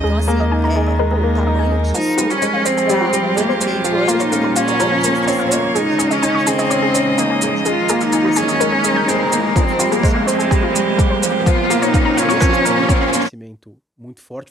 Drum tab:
SH |----------------|x-xxx-xxx-x-x-x-|x-xxx-xxx-x-x-x-|x-xxx-xxx-x-x-x-|
BD |----------------|----------------|----------------|----------------|

SH |x-xxx-xxx-x-x-x-|x-xxx-xxx-x-x-x-|x-xxx-xxx-x-x-x-|
BD |----------------|o---o---o---o---|o---o---o---o---|